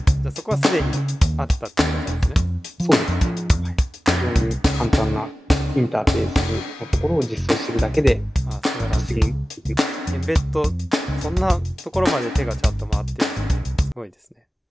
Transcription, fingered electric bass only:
0.08 C#2
0.51 C#3
0.80 C#2
0.93 C#3
1.22 D#2
1.79 D#2
2.08 E1
2.36 F2
2.80 F3
3.08 F2
3.21 F3
3.50 F2
4.07 F2
4.36 C2
4.64 C#2
4.93 C#2
5.50 C#2
6.07 F1
6.36 F1
6.93 F1
7.37 F1
7.79 C2
8.07 G#1
8.36 C2
8.80 G#1
8.93 B1
9.08 C2
9.22 C#2
9.65 C#2
10.07 F2
10.36 C#2
10.64 F2
11.08 C#2
11.22 D#1
11.37 E1
11.50 F1
11.94 F1
12.36 C2
12.64 G#1
12.93 C2
13.37 G#1
13.50 B1
13.65 C2
13.79 C#2

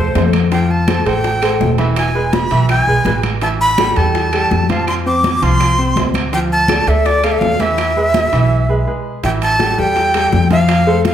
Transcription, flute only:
Already playing: C5
0.52 G5
0.71 A5
1.07 G5
1.98 G#5
2.33 B5
2.70 G#5
3.43 A5
3.61 B5
3.97 A5
4.88 C6
5.07 D6
5.43 C6
6.34 G5
6.52 A5
6.88 E5
7.06 D5
7.24 F5
7.32 E5
7.38 F5
7.61 E5
9.24 G5
9.43 A5
9.79 G5
10.52 F5
11.06 F5

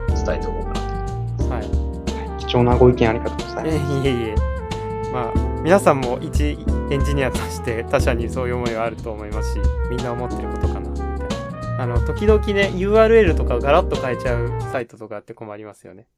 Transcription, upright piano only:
0.08 G3 A#3 D4 E4 F#5
1.39 G3 A#3 C#4 D#4 F4
2.71 A3 C4 D4 F4 E5
5.35 A3 B3 C4 E4 F#4
5.44 G4
6.66 A3 C4 D4 E4 F#4
7.98 G#3 B3 D#4 E4 F#4
10.30 G#3 B3 D#4 E4 F#4
10.62 G#3 B3 C#4 F4 G5
13.26 A#3 C4 D4 D#4 G4

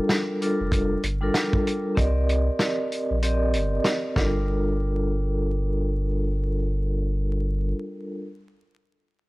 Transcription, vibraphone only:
Already playing: G3 D4 F4 A4 A#4
0.41 G3 D4 F4 A4 A#4
1.21 G3 D4 F4 A4 A#4
1.95 C4 G4 A#4 D5 D#5
3.22 C4 G4 A#4 D5 D#5
4.16 G3 D4 F4 A4 A#4

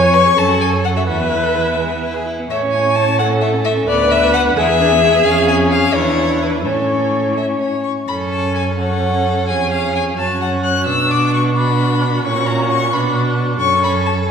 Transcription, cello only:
Already playing: F2
0.38 F#2
1.08 E2
2.50 A2
3.88 D2
4.56 E2
5.25 F2
5.95 E2
6.66 A2
8.09 F#2
9.49 F2
10.17 F#2
10.86 B2
12.24 A#2
12.92 B2
13.61 F#2

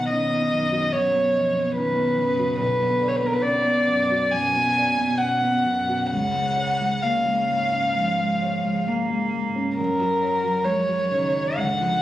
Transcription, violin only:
0.09 D#5
0.92 C#5
1.76 B4
2.59 B4
3.08 C#5
3.16 B4
3.26 A#4
3.33 B4
3.42 D5
4.31 G#5
5.19 F#5
6.11 F#5
7.03 F5
9.78 A#4
10.64 C#5
11.56 F#5

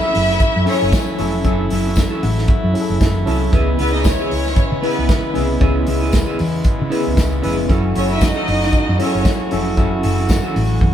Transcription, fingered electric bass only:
0.16 F#1
0.56 F#2
0.82 F#1
1.19 F1
1.45 F#1
1.71 F#1
2.23 A1
2.64 F#2
2.90 F#1
3.01 F#1
3.27 C2
3.53 C#2
3.79 C#2
4.32 C#2
4.57 muted fingered electric bass stroke
4.72 C#3
4.99 C#2
5.36 C2
5.61 C#2
5.88 C#2
6.40 E2
6.65 muted fingered electric bass stroke
6.81 C#3
7.07 C#2
7.18 C#2
7.45 F1
7.70 F#1
7.96 F#1
8.48 F#1
8.74 muted fingered electric bass stroke
8.89 F#2
9.15 F#1
9.52 F1
9.78 F#1
10.04 F#1
10.56 A1
10.82 F#2

